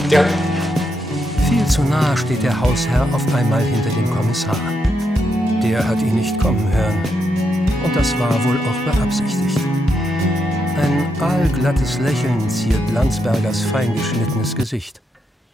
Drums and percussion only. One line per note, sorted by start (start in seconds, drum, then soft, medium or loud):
0.13 shaker medium
0.29 shaker medium
0.44 shaker medium
0.60 shaker soft
0.76 snare loud
0.76 shaker medium
0.92 shaker soft
1.07 shaker medium
1.22 shaker soft
1.38 kick medium
1.38 shaker medium
1.53 shaker medium
1.70 kick medium
1.70 shaker medium
1.85 shaker soft
1.85 shaker medium
2.01 snare loud
2.01 shaker medium
2.18 shaker soft
2.33 shaker medium
2.33 shaker soft
2.50 shaker soft
2.65 kick loud
2.65 shaker medium
2.82 shaker soft
2.96 kick medium
2.96 shaker soft
3.12 shaker soft
3.27 snare loud
3.27 shaker medium
3.43 shaker medium
3.59 shaker medium
3.74 snare soft
3.74 shaker soft
3.89 shaker medium
4.06 shaker medium
4.22 shaker soft
4.22 shaker medium
4.37 shaker soft
4.53 snare loud
4.53 shaker medium
4.68 shaker soft
4.85 kick loud
4.85 shaker medium
4.99 shaker soft
4.99 shaker medium
5.16 kick loud
5.16 shaker medium
5.32 shaker soft
5.48 shaker medium
5.63 shaker soft
5.79 snare loud
5.79 shaker medium
5.96 shaker medium
6.10 shaker medium
6.26 snare soft
6.26 shaker soft
6.42 kick medium
6.42 shaker medium
6.58 shaker medium
6.73 kick medium
6.73 shaker medium
6.90 shaker soft
7.04 snare loud
7.04 shaker medium
7.21 shaker soft
7.36 shaker medium
7.36 shaker soft
7.53 shaker soft
7.68 kick loud
7.68 shaker medium
7.70 shaker medium
7.84 shaker soft
7.99 kick medium
7.99 shaker medium
8.16 shaker soft
8.31 snare loud
8.31 shaker medium
8.47 shaker medium
8.62 shaker medium
8.78 shaker soft
8.93 kick loud
8.93 shaker medium
9.10 shaker medium
9.26 shaker medium
9.41 shaker soft
9.56 snare loud
9.56 shaker medium
9.74 shaker soft
9.88 kick loud
9.88 crash medium
9.88 shaker soft
10.04 shaker medium
10.20 shaker medium
10.36 shaker soft
10.52 shaker medium
10.67 shaker medium
10.82 snare loud
10.82 shaker medium
10.99 shaker medium
11.15 shaker medium
11.29 shaker soft
11.45 kick loud
11.45 shaker medium
11.61 shaker medium
11.76 kick medium
11.76 shaker medium
11.91 shaker soft
12.07 snare loud
12.07 shaker medium
12.24 shaker soft
12.39 shaker medium
12.39 shaker soft
12.56 shaker medium
12.70 kick loud
12.70 shaker medium
12.87 shaker soft
13.02 kick medium
13.02 shaker soft
13.18 shaker medium
13.18 shaker soft
13.34 snare loud
13.34 shaker medium
13.50 shaker soft
13.66 shaker medium
13.81 snare soft
13.81 shaker soft
13.81 shaker medium
13.97 snare medium
13.97 shaker medium
14.12 snare medium
14.12 shaker medium
14.28 high tom medium
14.28 shaker medium
14.44 high tom medium
14.44 shaker soft
14.60 mid tom loud